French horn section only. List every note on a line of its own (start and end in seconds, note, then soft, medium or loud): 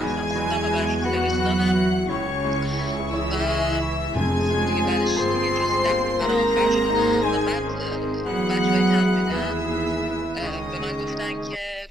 0.00 1.04 G#4 loud
1.03 2.08 F#4 loud
2.09 3.10 C#4 loud
3.13 3.97 E4 loud
4.14 5.15 G#4 loud
5.18 6.21 C5 loud
6.21 7.23 A#4 loud
7.22 7.57 G#4 loud
8.25 9.27 F#4 loud
9.30 10.42 E4 loud
10.42 11.50 D#4 medium